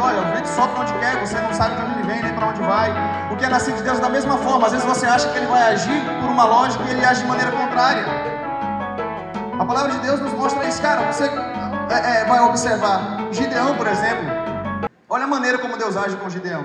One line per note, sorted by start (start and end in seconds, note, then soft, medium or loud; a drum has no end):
0.00 0.70 E2 medium
0.00 0.18 E3 medium
0.00 0.21 D#4 loud
0.00 0.18 E4 medium
0.00 0.18 E5 medium
0.00 high bongo soft
0.00 high conga medium
0.21 0.51 E3 medium
0.21 0.51 E4 medium
0.21 0.42 E4 loud
0.21 0.51 E5 medium
0.21 high bongo medium
0.21 high conga soft
0.21 high timbale medium
0.39 0.76 D4 loud
0.39 high conga soft
0.57 0.87 G#3 medium
0.57 0.88 G#4 medium
0.57 0.88 B4 medium
0.57 high bongo medium
0.57 high conga loud
0.57 high timbale medium
0.75 1.27 B1 loud
0.75 1.10 D4 loud
0.75 high bongo soft
0.75 high conga soft
0.75 high timbale medium
0.94 1.09 G#3 medium
0.94 1.09 G#4 medium
0.94 1.10 B4 medium
0.94 high bongo medium
0.94 high conga soft
1.12 1.42 G#3 medium
1.12 1.21 F#4 loud
1.12 1.43 G#4 medium
1.12 1.43 B4 medium
1.12 high bongo soft
1.12 high conga soft
1.12 high timbale loud
1.30 2.16 E2 medium
1.30 1.57 E4 loud
1.30 high bongo soft
1.30 low bongo medium
1.30 high conga medium
1.30 high timbale medium
1.30 low timbale medium
1.49 1.79 E3 medium
1.49 1.79 E4 medium
1.49 1.80 E5 medium
1.49 high bongo soft
1.49 high conga medium
1.49 high timbale medium
1.67 1.85 B3 loud
1.67 high bongo medium
1.67 high timbale medium
1.85 2.15 B3 medium
1.85 2.21 C#4 medium
1.85 2.16 B4 medium
1.85 high conga soft
2.03 high bongo medium
2.03 high conga loud
2.03 high timbale medium
2.22 2.73 E2 medium
2.22 2.37 E3 medium
2.22 2.37 E4 medium
2.22 2.38 E5 medium
2.22 high bongo soft
2.22 high conga soft
2.22 low conga medium
2.22 high timbale medium
2.40 2.55 E3 medium
2.40 2.56 E4 medium
2.40 2.56 E5 medium
2.40 high bongo medium
2.40 high conga soft
2.40 low conga medium
2.40 high timbale medium
2.58 2.89 B3 medium
2.58 2.94 E4 loud
2.58 2.89 B4 medium
2.58 high bongo soft
2.58 high conga soft
2.77 3.62 F#2 medium
2.77 high bongo soft
2.77 low bongo medium
2.77 high conga medium
2.77 high timbale medium
2.95 3.10 E3 medium
2.95 3.30 C#4 loud
2.95 3.10 E4 medium
2.95 3.10 E5 medium
2.95 high bongo soft
2.95 high conga medium
3.14 3.44 E3 medium
3.14 3.44 E4 medium
3.14 3.44 E5 medium
3.14 high bongo medium
3.14 high conga soft
3.14 high timbale medium
3.32 3.41 B3 medium
3.32 high conga soft
3.50 3.80 A3 medium
3.50 3.68 A3 medium
3.50 3.80 A4 medium
3.50 3.80 C#5 medium
3.50 high bongo medium
3.50 high conga loud
3.50 high timbale loud
3.68 4.19 C#2 medium
3.68 3.78 A3 medium
3.68 high bongo soft
3.68 high conga soft
3.68 high timbale medium
3.86 4.01 A3 medium
3.86 4.21 A3 loud
3.86 4.01 A4 medium
3.86 4.02 C#5 medium
3.86 high bongo medium
3.86 high conga soft
4.05 4.35 A3 medium
4.05 4.35 A4 medium
4.05 4.35 C#5 medium
4.05 high bongo soft
4.05 high conga soft
4.05 high timbale medium
4.23 5.09 D2 loud
4.23 4.58 A3 loud
4.23 high bongo soft
4.23 low bongo medium
4.23 high conga medium
4.23 high timbale medium
4.41 4.71 D3 medium
4.41 4.71 D4 medium
4.41 4.71 D5 medium
4.41 high bongo soft
4.41 high conga medium
4.41 high timbale medium
4.60 4.69 B3 loud
4.60 high bongo medium
4.60 high conga soft
4.60 high timbale medium
4.77 5.08 F3 medium
4.77 5.16 B3 loud
4.77 5.08 F4 medium
4.77 5.08 A4 medium
4.77 high conga soft
4.96 high bongo medium
4.96 high conga loud
4.96 high timbale medium
5.15 5.66 A1 medium
5.15 5.30 D3 medium
5.15 5.35 D4 medium
5.15 5.30 D4 medium
5.15 5.30 D5 medium
5.15 high bongo soft
5.15 high conga soft
5.15 low conga medium
5.15 high timbale loud
5.33 5.48 D3 medium
5.33 5.51 C#4 loud
5.33 5.49 D4 medium
5.33 5.49 D5 medium
5.33 high bongo medium
5.33 high conga soft
5.33 low conga medium
5.33 high timbale medium
5.51 5.81 F3 medium
5.51 5.68 C#4 loud
5.51 5.81 F4 medium
5.51 5.82 A4 medium
5.51 high bongo soft
5.51 high conga soft
5.69 6.55 E1 medium
5.69 5.79 B3 loud
5.69 high bongo soft
5.69 low bongo medium
5.69 high conga medium
5.69 high timbale medium
5.69 low timbale medium
5.88 6.03 E3 medium
5.88 6.07 A3 medium
5.88 6.03 E4 medium
5.88 6.03 E5 medium
5.88 high bongo soft
5.88 high conga medium
6.05 6.36 E3 medium
6.05 6.24 B3 loud
6.05 6.36 E4 medium
6.05 6.37 E5 medium
6.05 high bongo medium
6.05 high conga soft
6.05 high timbale medium
6.25 6.63 C#4 medium
6.25 high conga soft
6.42 6.72 G#3 medium
6.42 6.73 G#4 medium
6.42 6.73 B4 medium
6.42 high bongo medium
6.42 high conga loud
6.42 high timbale medium
6.55 high bongo medium
6.61 7.12 B1 medium
6.61 6.97 B3 medium
6.61 high conga soft
6.61 low timbale medium
6.79 6.94 G#3 medium
6.79 6.94 G#4 medium
6.79 6.94 B4 medium
6.79 high bongo loud
6.79 high conga soft
6.79 low timbale medium
6.91 high bongo loud
6.97 7.27 G#3 medium
6.97 7.06 A3 medium
6.97 7.27 G#4 medium
6.97 7.28 B4 medium
6.97 high conga soft
6.97 low timbale medium
7.04 low bongo medium
7.15 8.01 A1 medium
7.15 7.42 G#3 medium
7.15 high conga medium
7.28 low bongo loud
7.33 7.49 E3 medium
7.33 7.49 E4 medium
7.33 7.49 E5 medium
7.33 high conga medium
7.33 low timbale loud
7.40 low bongo loud
7.52 7.70 C#4 loud
7.52 cowbell loud
7.52 high conga soft
7.52 low agogo loud
7.70 8.00 E3 medium
7.70 8.00 E4 medium
7.70 7.88 E4 loud
7.70 8.00 E5 medium
7.70 high conga soft
7.70 low agogo medium
7.88 7.98 E4 loud
7.88 cowbell medium
7.88 high conga loud
8.06 8.58 E1 medium
8.06 8.36 G#3 medium
8.06 8.46 D4 loud
8.06 8.37 G#4 medium
8.06 8.37 G#5 medium
8.06 high conga soft
8.06 low conga medium
8.06 low agogo loud
8.25 cowbell loud
8.25 high conga soft
8.25 low conga medium
8.25 low agogo medium
8.42 8.82 C#4 loud
8.42 8.73 E4 medium
8.42 8.73 E5 medium
8.42 8.73 E6 medium
8.42 high conga soft
8.61 9.47 F#1 medium
8.61 cowbell medium
8.61 high conga medium
8.61 low agogo loud
8.79 8.99 B3 medium
8.79 8.94 C#4 medium
8.79 8.95 C#5 medium
8.79 8.95 C#6 medium
8.79 high conga medium
8.79 low agogo medium
8.98 9.28 E3 medium
8.98 9.19 A3 loud
8.98 9.28 E4 medium
8.98 9.28 E5 medium
8.98 cowbell loud
8.98 high conga soft
9.17 9.90 F#3 medium
9.17 high conga soft
9.17 low agogo medium
9.34 9.49 A3 medium
9.34 9.50 A4 medium
9.34 9.50 A5 medium
9.34 cowbell medium
9.34 high conga loud
9.34 low agogo loud
9.52 9.87 E1 loud
9.52 9.82 B3 medium
9.52 9.83 B4 medium
9.52 9.83 B5 medium
9.52 high conga soft
9.71 cowbell loud
9.71 high conga soft
9.71 low agogo medium
9.89 10.06 G#1 medium
9.89 10.19 E4 medium
9.89 10.20 E5 medium
9.89 10.20 E6 medium
9.89 high conga soft
9.89 low agogo loud
10.08 10.93 A1 medium
10.08 cowbell medium
10.08 high conga medium
10.26 10.56 A3 medium
10.26 10.56 A4 medium
10.26 10.56 A5 medium
10.26 cowbell medium
10.26 high conga medium
10.26 low agogo medium
10.44 10.62 C#4 loud
10.44 cowbell loud
10.44 low agogo loud
10.62 10.92 E3 loud
10.62 10.92 E4 loud
10.62 10.71 E4 loud
10.62 10.93 E5 loud
10.62 high conga soft
10.62 low agogo medium
10.81 10.98 E4 loud
10.81 cowbell medium
10.81 high conga loud
10.99 11.50 E1 medium
10.99 11.29 G#3 medium
10.99 11.34 D4 loud
10.99 11.30 G#4 medium
10.99 11.30 G#5 medium
10.99 high conga soft
10.99 low conga medium
10.99 low agogo loud
11.17 cowbell loud
11.17 high conga soft
11.17 low agogo medium
11.36 11.75 B3 loud
11.36 11.66 E4 medium
11.36 11.66 E5 medium
11.36 11.66 E6 medium
11.36 high conga soft
11.54 12.39 F#1 medium
11.54 cowbell medium
11.54 high conga medium
11.54 low agogo loud
11.72 11.87 C#4 medium
11.72 11.91 D4 medium
11.72 11.88 C#5 medium
11.72 11.87 C#6 medium
11.72 high conga medium
11.72 low agogo medium
11.90 12.20 E3 medium
11.90 11.99 C#4 loud
11.90 12.20 E4 medium
11.90 12.20 E5 medium
11.90 cowbell loud
11.90 high conga soft
12.09 12.78 E4 loud
12.09 high conga soft
12.09 low agogo medium
12.27 12.42 A3 medium
12.27 12.42 A4 medium
12.27 12.42 A5 medium
12.27 cowbell medium
12.27 high conga loud
12.27 low agogo loud
12.45 12.79 E1 loud
12.45 12.75 B3 medium
12.45 12.75 B4 medium
12.45 12.75 B5 medium
12.45 high conga soft
12.64 cowbell loud
12.64 high conga soft
12.64 low agogo medium
12.81 13.12 E4 medium
12.81 13.12 E5 medium
12.81 13.12 E6 medium
12.81 high conga soft
12.81 low agogo loud
13.00 13.86 A1 medium
13.00 cowbell medium
13.00 high conga medium
13.18 13.48 A3 medium
13.18 13.48 A4 medium
13.18 13.48 A5 medium
13.18 cowbell medium
13.18 high conga medium
13.18 low agogo medium
13.37 13.60 E4 loud
13.37 cowbell loud
13.37 high conga soft
13.37 low agogo loud
13.55 13.85 E3 medium
13.55 13.85 E4 loud
13.55 13.85 E5 loud
13.55 high conga soft
13.55 low agogo medium
13.61 13.84 F#4 medium
13.74 cowbell medium
13.74 high conga loud
13.84 14.08 G#4 loud
13.91 14.42 E1 loud
13.91 14.21 G#3 medium
13.91 14.22 G#4 medium
13.91 14.22 G#5 medium
13.91 high conga soft
13.91 low conga medium
13.91 low agogo loud
14.09 14.17 F#4 loud
14.09 cowbell loud
14.09 high conga soft
14.09 low agogo medium
14.27 14.58 E4 medium
14.27 14.62 E4 loud
14.27 14.58 E5 medium
14.27 14.58 E6 medium
14.27 high conga soft
14.46 14.87 F#1 medium
14.46 cowbell medium
14.46 high conga medium
14.46 low timbale medium
14.46 low agogo loud
14.64 14.79 C#4 medium
14.64 14.80 C#5 medium
14.64 14.80 C#6 medium
14.64 high conga medium
14.64 low agogo medium
14.82 14.87 E3 medium
14.82 14.87 C#4 loud
14.82 14.87 E4 medium
14.82 14.87 E5 medium
14.82 cowbell loud
14.82 high conga soft